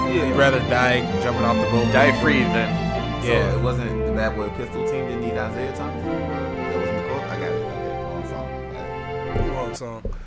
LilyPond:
<<
  \new Staff \with { instrumentName = "Violin section" } { \time 2/4 \key f \major \tempo 4 = 112 c''8 d''8. e''8 f''16 | g''8 a''8. bes''8 c'''16 | a''8 f''8 e''8 d''8 | c''4 r4 |
d''8 c''4. | bes'2 | c''4 d''4 | g''4. r8 |
r4 d''4 | }
  \new Staff \with { instrumentName = "Violin section" } { \time 2/4 \key f \major << { e'8 f'8. g'8 a'16 | bes'8 c''8. d''8 e''16 | d''8 a'8 g'8 f'8 | f'4 r4 |
r8 f''4 f''8 | g''8 g''8 g''8 g''8 | f''4 g''4 | g''4 g''8 r8 |
f''2 | } \\ { r2 | r2 | r2 | r2 |
r8 c''4 c''8 | d''8 d''8 c''8 c''8 | c''4 d''4 | c''4 c''8 r8 |
c''4 a'4 | } >> }
  \new Staff \with { instrumentName = "Cello section" } { \time 2/4 \key f \major c8 d8. e8 f16 | g8 a8. bes8 c'16 | a8 f8 e8 d8 | c4 e'8 g'8 |
a'4 g'8 f'8 | d'8 d'8 e'8 g'8 | a'4 g'8 d'8 | f'4 e'8 g'8 |
a'4 g'8 f'8 | }
  \new Staff \with { instrumentName = "Viola section" } { \time 2/4 \key f \major << { r8 c'8 r8 c'8 | r8 c'8 r8 c'8 | r8 f'8 r8 f'8 | r8 f'8 a8 g8 |
r8 a'4 a'8 | g'8 g'8 bes'8 bes'8 | a'4 bes'8 a'8 | g'4 g'8 r8 |
a'4 f'4 | } \\ { r8 g8 r8 bes8 | r8 a8 r8 a8 | r8 a8 r8 bes8 | r8 a8 r4 |
r8 a4 a8 | bes8 bes8 c'8 c'8 | c'4 g4 | g4 c'8 r8 |
c'2 | } >> }
  \new Staff \with { instrumentName = "Double bass section" } { \clef bass \time 2/4 \key f \major e,4 e,4 | f,4 a,,4 | d,4 bes,,4 | c,4 c,4 |
f,4 f,4 | f,4 e,4 | f,4 bes,,4 | c,4. r8 |
f,,2 | }
>>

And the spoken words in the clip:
Yeah. He'd rather die jumping off the boat. die than free going- than. Yeah. So it wasn't the Bad Boy Pistol team didn't need Isaiah Thomas. No, That wasn't the quote. I got it. Okay, wrong song. Got it. wrong song.